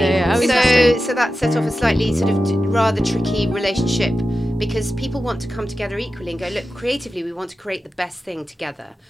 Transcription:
0.00 0.22 F2 medium
0.00 0.55 A#3 medium
0.00 0.55 C#4 medium
0.00 0.55 F4 medium
0.00 0.55 G#4 medium
0.00 0.55 C5 medium
0.14 0.62 C#5 medium
0.25 0.37 F2 medium
0.52 muted fretless electric bass stroke soft
0.64 0.88 D#2 medium
0.64 1.33 A#3 medium
0.64 1.33 C#4 medium
0.64 1.33 D#4 medium
0.64 1.33 F4 medium
0.64 1.34 G4 medium
1.43 1.66 D#3 medium
1.43 2.11 A#3 medium
1.43 2.12 C#4 medium
1.43 2.12 D#4 medium
1.43 2.12 F4 medium
1.43 2.12 G4 medium
1.70 muted fretless electric bass stroke soft
1.83 1.94 D#2 medium
1.96 2.07 A#1 medium
2.09 2.21 D#2 medium
2.21 2.95 G2 medium
2.21 2.90 A#3 medium
2.21 2.90 C#4 medium
2.21 2.90 D#4 medium
2.21 2.90 F4 medium
2.21 2.90 G4 medium
2.98 3.35 A#1 medium
2.98 3.67 A#3 medium
2.98 3.67 C#4 medium
2.98 3.68 D#4 medium
2.98 3.68 F4 medium
2.98 3.68 G4 medium
3.26 3.50 D#5 medium
3.38 3.50 A#1 medium
3.52 3.76 G5 medium
3.65 muted fretless electric bass stroke soft
3.74 7.12 A#1 medium
3.74 7.08 A#3 medium
3.74 7.09 C4 medium
3.74 7.11 C#4 medium
3.79 7.13 F4 medium
3.79 7.15 G#4 medium

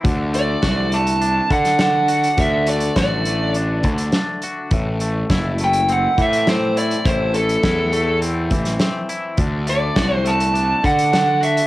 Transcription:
0.00 1.49 D3 medium
0.00 0.33 A3 medium
0.04 0.55 D2 medium
0.04 kick loud
0.04 closed hi-hat medium
0.33 0.93 A3 medium
0.33 0.94 D5 medium
0.33 closed hi-hat medium
0.62 1.39 C2 medium
0.62 2.07 F#4 medium
0.62 kick medium
0.62 snare loud
0.62 closed hi-hat medium
0.92 2.67 A3 medium
0.92 1.52 A5 loud
0.92 closed hi-hat soft
1.07 closed hi-hat medium
1.21 1.79 D4 medium
1.21 closed hi-hat medium
1.50 2.27 D3 medium
1.50 2.37 D3 medium
1.50 1.79 F#5 medium
1.50 kick medium
1.50 closed hi-hat medium
1.65 snare soft
1.65 closed hi-hat medium
1.79 3.26 D4 medium
1.79 2.40 F#5 medium
1.79 snare medium
1.79 closed hi-hat medium
2.08 2.96 F#4 medium
2.08 closed hi-hat medium
2.23 closed hi-hat medium
2.37 2.89 D2 medium
2.37 3.84 D3 medium
2.37 2.69 E5 medium
2.37 kick medium
2.37 closed hi-hat medium
2.67 3.26 A3 medium
2.67 2.96 D5 medium
2.67 closed hi-hat medium
2.80 closed hi-hat medium
2.96 3.84 A1 medium
2.96 4.42 F#4 medium
2.96 3.51 D5 medium
2.96 kick medium
2.96 snare medium
2.96 closed hi-hat medium
3.25 5.01 A3 medium
3.25 closed hi-hat medium
3.54 4.13 D4 medium
3.54 closed hi-hat medium
3.83 4.10 D2 medium
3.83 4.72 D3 medium
3.83 kick medium
3.83 closed hi-hat soft
3.98 closed hi-hat medium
4.12 4.72 D4 medium
4.12 snare medium
4.12 closed hi-hat medium
4.42 4.72 F#4 medium
4.42 closed hi-hat medium
4.71 5.22 A1 medium
4.71 6.18 A2 medium
4.71 kick loud
4.71 closed hi-hat medium
5.00 5.60 A3 medium
5.00 closed hi-hat medium
5.30 6.06 F#1 medium
5.30 6.76 E4 medium
5.30 kick medium
5.30 snare medium
5.30 closed hi-hat medium
5.58 7.34 A3 medium
5.58 closed hi-hat medium
5.64 5.92 G5 medium
5.73 closed hi-hat medium
5.88 6.47 C4 medium
5.88 6.20 F#5 medium
5.88 closed hi-hat soft
6.18 6.94 A2 medium
6.18 7.64 E3 medium
6.18 6.47 E5 medium
6.18 kick medium
6.18 closed hi-hat soft
6.33 closed hi-hat medium
6.47 7.93 C4 medium
6.47 6.78 C5 medium
6.47 snare medium
6.47 closed hi-hat medium
6.77 7.63 E4 medium
6.77 7.07 D5 medium
6.77 closed hi-hat medium
6.91 closed hi-hat medium
7.05 7.56 A1 medium
7.05 8.51 A2 medium
7.05 7.35 C5 medium
7.05 kick loud
7.05 closed hi-hat medium
7.34 7.92 A3 medium
7.34 8.18 A4 medium
7.34 closed hi-hat medium
7.49 closed hi-hat medium
7.63 8.53 E2 medium
7.63 9.08 E4 medium
7.63 kick medium
7.63 snare loud
7.63 closed hi-hat medium
7.93 9.66 A3 medium
7.93 closed hi-hat medium
8.22 8.80 C4 medium
8.22 closed hi-hat medium
8.51 8.77 A1 medium
8.51 9.39 E3 medium
8.51 kick medium
8.51 closed hi-hat medium
8.65 snare soft
8.65 closed hi-hat medium
8.79 9.39 C4 medium
8.79 snare loud
8.79 closed hi-hat medium
9.09 9.39 E4 medium
9.09 closed hi-hat medium
9.37 9.89 D2 medium
9.37 10.82 D3 medium
9.37 kick medium
9.37 closed hi-hat medium
9.67 10.23 A3 medium
9.67 10.16 D5 medium
9.67 closed hi-hat medium
9.96 10.73 C2 medium
9.96 11.40 F#4 medium
9.96 kick medium
9.96 snare loud
9.96 closed hi-hat medium
10.16 10.29 C5 medium
10.25 11.66 A3 medium
10.25 10.85 A5 loud
10.25 closed hi-hat soft
10.40 closed hi-hat medium
10.54 11.11 D4 medium
10.54 closed hi-hat medium
10.84 11.66 D3 medium
10.84 11.60 D3 medium
10.84 11.12 F#5 medium
10.84 kick medium
10.84 closed hi-hat soft
10.99 closed hi-hat medium
11.13 11.66 D4 medium
11.13 11.44 F#5 medium
11.13 snare medium
11.13 closed hi-hat medium
11.41 11.66 F#4 medium
11.41 11.66 E5 medium
11.41 closed hi-hat medium
11.57 closed hi-hat medium

